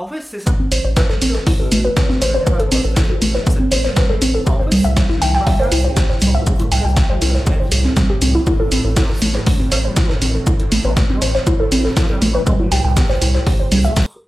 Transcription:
0.47 synth drone A2, synth arpeggio sound A3, kick, shaker
0.60 synth arpeggio sound C4
0.72 analog synth bass A1, synth arpeggio sound C5, open hi-hat, shaker
0.85 analog synth bass A1, synth arpeggio sound C5
0.97 synth arpeggio sound B4, kick, snare, shaker
1.09 synth arpeggio sound A4, snare
1.22 analog synth bass A1, synth arpeggio sound C4, open hi-hat, shaker
1.35 synth arpeggio sound A4, snare
1.47 synth arpeggio sound E4, kick, open hi-hat
1.60 synth arpeggio sound A4
1.72 analog synth bass A1, synth arpeggio sound A3, open hi-hat, shaker
1.85 synth arpeggio sound B4
1.97 synth arpeggio sound A3, kick, snare, shaker
2.09 synth arpeggio sound C4, snare
2.22 analog synth bass A1, synth arpeggio sound C5, open hi-hat, shaker
2.34 synth arpeggio sound C5
2.47 synth arpeggio sound B4, kick, shaker
2.59 synth arpeggio sound A4, closed hi-hat
2.72 analog synth bass A1, synth arpeggio sound C4, open hi-hat, shaker
2.84 analog synth bass A1, synth arpeggio sound A4
2.96 synth arpeggio sound E4, kick, snare, shaker
3.10 synth arpeggio sound A4
3.22 analog synth bass A1, synth arpeggio sound A3, open hi-hat, shaker
3.35 synth arpeggio sound B4, snare
3.47 synth arpeggio sound A3, kick, shaker
3.59 synth arpeggio sound C4
3.71 analog synth bass A1, synth arpeggio sound C5, open hi-hat, shaker
3.84 synth arpeggio sound C5, snare
3.97 synth arpeggio sound B4, kick, snare, shaker
4.10 synth arpeggio sound A4
4.22 analog synth bass A1, synth arpeggio sound C4, open hi-hat, shaker
4.34 synth arpeggio sound A4
4.47 synth arpeggio sound G4, kick, shaker
4.59 synth arpeggio sound C5
4.72 analog synth bass C2, synth arpeggio sound G3, open hi-hat, shaker
4.84 analog synth bass C2, synth arpeggio sound E5
4.97 synth arpeggio sound G3, kick, snare, shaker
5.09 synth arpeggio sound E4, snare
5.22 analog synth bass C2, synth arpeggio sound G5, open hi-hat, shaker
5.34 synth arpeggio sound G5, snare
5.47 synth arpeggio sound E5, kick, open hi-hat
5.60 synth arpeggio sound C5
5.72 analog synth bass C2, synth arpeggio sound E4, open hi-hat, shaker
5.84 synth arpeggio sound C5
5.97 synth arpeggio sound G4, kick, snare, shaker
6.10 synth arpeggio sound C5, snare
6.22 analog synth bass C2, synth arpeggio sound G3, open hi-hat, shaker
6.35 synth arpeggio sound E5
6.47 synth arpeggio sound G3, kick, shaker
6.60 synth arpeggio sound E4, closed hi-hat
6.72 analog synth bass C2, synth arpeggio sound G5, open hi-hat, shaker
6.85 analog synth bass C2, synth arpeggio sound G5
6.97 synth arpeggio sound E5, kick, snare, shaker
7.10 synth arpeggio sound C5
7.22 analog synth bass C2, synth arpeggio sound E4, open hi-hat, shaker
7.34 synth arpeggio sound C5, snare
7.47 synth arpeggio sound G4, kick, shaker
7.60 synth arpeggio sound C5
7.72 analog synth bass C2, synth arpeggio sound G4, open hi-hat, shaker
7.84 synth arpeggio sound C4, snare
7.97 synth arpeggio sound G3, kick, snare, shaker
8.10 synth arpeggio sound G4
8.22 analog synth bass C2, synth arpeggio sound C4, open hi-hat, shaker
8.35 synth arpeggio sound E4
8.47 synth arpeggio sound E4, kick, shaker
8.60 synth arpeggio sound A4
8.71 analog synth bass A1, synth arpeggio sound C4, open hi-hat, shaker
8.85 analog synth bass A1, synth arpeggio sound A4
8.97 synth arpeggio sound E4, kick, snare, shaker
9.09 synth arpeggio sound A4, snare
9.22 analog synth bass A1, synth arpeggio sound A3, open hi-hat, shaker
9.34 synth arpeggio sound B4, snare
9.46 synth arpeggio sound A3, kick, open hi-hat
9.60 synth arpeggio sound C4
9.72 analog synth bass A1, synth arpeggio sound C5, open hi-hat, shaker
9.85 synth arpeggio sound C5
9.96 synth arpeggio sound E4, kick, snare, shaker
10.10 synth arpeggio sound A4, snare
10.22 analog synth bass A1, synth arpeggio sound C4, open hi-hat, shaker
10.35 synth arpeggio sound A4
10.47 synth arpeggio sound E4, kick, shaker
10.60 synth arpeggio sound A4, closed hi-hat
10.72 analog synth bass A1, synth arpeggio sound A3, open hi-hat, shaker
10.85 analog synth bass A1, synth arpeggio sound B4
10.97 synth arpeggio sound A3, kick, snare, shaker
11.10 synth arpeggio sound C4
11.22 analog synth bass A1, synth arpeggio sound C5, open hi-hat, shaker
11.35 synth arpeggio sound C5, snare
11.47 synth arpeggio sound E4, kick, shaker
11.60 synth arpeggio sound A4
11.72 analog synth bass A1, synth arpeggio sound C4, open hi-hat, shaker
11.85 synth arpeggio sound A4, snare
11.97 synth arpeggio sound E4, kick, snare, shaker
12.10 synth arpeggio sound A4
12.22 analog synth bass A1, synth arpeggio sound A3, open hi-hat, shaker
12.35 synth arpeggio sound B4
12.47 synth arpeggio sound G3, kick, shaker
12.60 synth arpeggio sound E4
12.72 analog synth bass C2, synth arpeggio sound G5, open hi-hat, shaker
12.85 analog synth bass C2, synth arpeggio sound G5
12.97 synth arpeggio sound G4, kick, snare, shaker
13.09 synth arpeggio sound C5, snare
13.22 analog synth bass C2, synth arpeggio sound E4, open hi-hat, shaker
13.34 synth arpeggio sound C5, snare
13.47 synth arpeggio sound G4, kick, open hi-hat
13.60 synth arpeggio sound C5
13.72 analog synth bass C2, synth arpeggio sound G3, open hi-hat, shaker
13.85 synth arpeggio sound E5
13.97 synth arpeggio sound G3, kick, snare, shaker

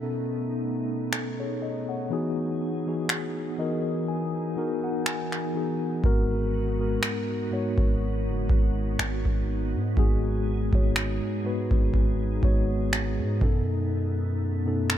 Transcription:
Already playing: tine electric piano B2 B3 C#4 D#4 A4, ambient pad A3 B3 D#4
1.13 tine electric piano D#4 A4, finger snap
1.40 tine electric piano G#4 C#5
1.62 tine electric piano A4 D#5
1.89 tine electric piano C#5 F#5
2.10 tine electric piano E3 B3 D#4 F#4 G#4, ambient pad E3 G#4
2.86 tine electric piano E3 B3 D#4 F#4 G#4
3.09 finger snap
3.58 tine electric piano E3 B3 D#4 F#4 A#4 D#5
4.06 ambient pad D#4, tine electric piano G#5
4.56 tine electric piano E3 B3 D#4 F#4 A#4
4.84 tine electric piano F#5
5.06 tine electric piano G#5, finger snap
5.32 finger snap
5.54 tine electric piano E3 B3 D#4 F#4 G#4
6.03 808-style bass G#1, tine electric piano G#2 G#3 B3 F#4 A#4, ambient pad G#3 B3 D#4 F#4, kick
6.78 tine electric piano G#2 G#3 B3 F#4 A#4
7.03 finger snap
7.51 tine electric piano G#2 G#3 B3 F#4 C#5
7.78 808-style bass G#1, kick
8.27 808-style bass F#1
8.50 808-style bass G#1, kick
8.99 808-style bass G#1, finger snap
9.25 808-style bass G#1, kick
9.74 808-style bass G#2
9.96 808-style bass G#1, tine electric piano G#2 G#3 B3 F#4 G#4, ambient pad G#4, kick
10.72 808-style bass G#1, tine electric piano G#2 G#3 B3 F#4 C#5, kick
10.96 finger snap
11.44 tine electric piano G#2 G#3 B3 F#4 B4
11.71 808-style bass G#1, kick
11.94 kick
12.42 808-style bass G#1, tine electric piano G#2 G#3 B3 F#4 C#5, kick
12.93 finger snap
13.19 808-style bass G#2
13.40 808-style bass F#2, tine electric piano B2 B3 C#4 D#4 A4, ambient pad A3 B3, kick
14.65 tine electric piano B2 B3 C#4 D#4 A4
14.90 finger snap

